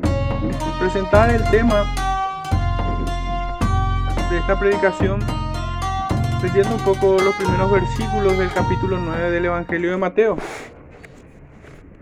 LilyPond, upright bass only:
\new Staff \with { instrumentName = "Upright bass" } { \clef bass \time 9/8 \tempo 4. = 73 f,,2 f,,2 r8 | f,,2 f,,2 r8 | f,,2 f,,2 r8 | f,,2 f,,2 r8 | }